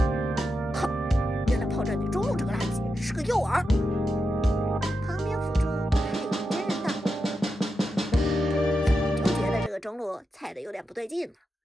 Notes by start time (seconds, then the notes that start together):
Already playing: C3 A#3 C4 D4 D#4 G4 A#4 C5 D5
0.00 D2
0.36 A#4, cross-stick, closed hi-hat
0.74 A#3 C4 G4, closed hi-hat
1.10 G1, kick, closed hi-hat
1.45 G#1 G#2 G#3 A#3 C4 G4, kick, closed hi-hat
1.50 G4
1.85 closed hi-hat
2.22 A#1, closed hi-hat
2.60 cross-stick, closed hi-hat
2.97 closed hi-hat
3.33 E1, closed hi-hat
3.64 G#3 G4
3.69 F1 G#3 A#3 C4 D#4 G4 G#4, kick, closed hi-hat
4.07 closed hi-hat
4.44 G1, kick, closed hi-hat
4.81 C5, cross-stick, closed hi-hat
5.18 D#4 G4 A#4, closed hi-hat
5.54 A1, kick, closed hi-hat
5.91 G#3 C4 D4 G4 G#4, kick, snare, crash
6.13 snare
6.31 snare
6.50 snare
6.69 snare
6.87 snare
7.02 G3 G#3 C4 D4, snare
7.24 snare
7.42 snare
7.60 snare
7.79 snare
7.97 snare
8.12 D#2 G3 A#3 D4 D#4 F4 D5, kick, crash
8.16 G4
8.50 G4 A#4 D5, ride
8.87 D2, kick, ride
9.24 A#1 D4 G4 A#4, snare, ride
9.62 ride